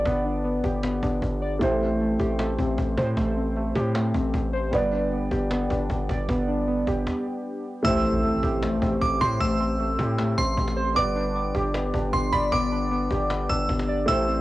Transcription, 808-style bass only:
0.05 G1
0.64 G1
1.03 G1
1.22 G1
1.61 A1
2.20 A1
2.59 A1
2.78 A1
2.98 A2
3.17 A1
3.75 A2
4.14 A1
4.34 A1
4.73 G1
5.31 G1
5.70 G1
5.90 G1
6.09 G1
6.29 G1
6.87 G1
7.85 A1
8.43 A1
8.82 A1
9.01 A1
9.21 A2
9.40 A1
9.99 A2
10.38 A1
10.57 A1
10.96 G1
11.55 G1
11.94 G1
12.13 G1
12.33 G1
12.52 G1
13.11 G1
13.50 G1
13.69 G1
14.08 A1

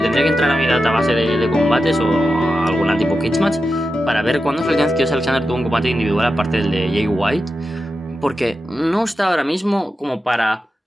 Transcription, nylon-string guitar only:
0.14 D4
0.41 E4
0.70 E4
0.98 D4
1.26 E4
1.54 D4
1.83 G4
2.12 D4
2.41 F#4
2.72 E4
3.01 D4
3.32 E4
3.63 E4
3.94 D4
4.27 E4
4.60 E4
4.65 G4 B4
4.73 E5

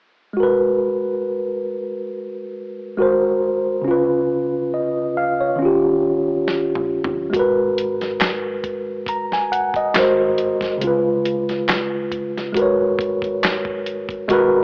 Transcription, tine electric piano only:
0.33 G#3 F#4
0.40 A#4 B4
2.97 G#3 F#4 A#4
3.02 C5
3.82 C#3 C#4
3.88 F4 B4
4.74 D#5
5.17 F5
5.41 C#5
5.56 D#3 C#4
5.62 F4 G4
7.30 G#3 F#4
7.36 A#4 B4
9.09 A#5
9.33 G#5
9.52 F#5
9.76 D#5
9.94 G#3 F#4 A#4
9.99 C5
10.78 C#3 G#3
10.84 F4 B4
12.52 G#3 F#4
12.57 A#4 B4
12.62 C#5
14.28 G#3 F#4 A#4
14.33 B4

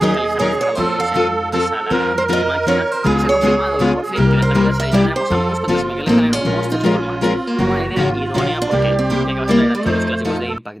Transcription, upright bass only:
Already playing: D#2
0.78 F2
1.91 F2
3.05 C#2
4.17 C2
5.30 F2
5.67 F#1
6.07 A1
6.45 A#1
7.59 F#1
7.97 G#1
8.35 A#1
8.73 C2
9.86 F2

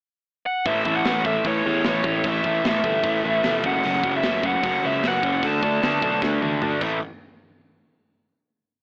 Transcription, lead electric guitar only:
0.46 F#5
0.66 E5
0.96 F#5
1.25 E5
1.47 C#5
1.87 C#5
2.28 E5
2.69 E5
3.66 F#5
4.17 E5
4.47 F#5
4.86 E5
5.07 F#5
5.47 A5

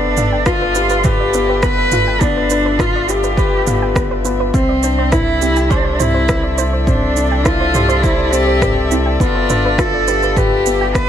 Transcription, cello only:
Already playing: D4
0.47 F4
1.05 G4
1.63 B4
2.22 D4
2.81 F4
3.10 G4
4.54 C4
5.12 E4
5.70 D4
5.99 E4
6.88 D4
7.45 F4
8.03 E4
8.33 G4
9.21 F4
9.79 A4
10.38 G4
10.95 B4

